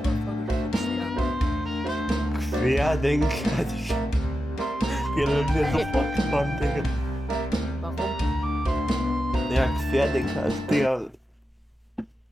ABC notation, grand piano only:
X:1
M:4/4
L:1/16
Q:"Swing" 1/4=88
K:Ddor
V:1 name="Grand piano"
z2 [^Fce] z3 [Fce] z3 [Fce] z3 [Fcd] z | z2 [_Bde] z3 [Bde] z3 [Bde] z3 [Bde] z | z2 [ABf] z3 [ABf] z3 [_Bde] z3 [Bde] z | z2 [^Fce] z3 [Fce] z3 [Fce] z3 [Fce] z |]